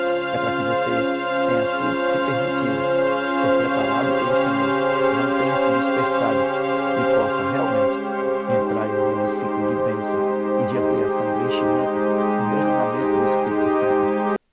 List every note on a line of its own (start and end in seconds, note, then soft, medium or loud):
0.00 7.78 C#2 medium
0.00 7.83 C#3 medium
0.00 7.83 C#4 medium
0.00 3.81 F4 medium
0.00 14.36 C5 medium
0.00 7.85 F5 medium
0.00 7.84 F6 medium
3.56 14.36 G4 medium
7.82 14.36 G#1 medium
7.82 14.36 G#3 medium
8.38 14.36 D#4 medium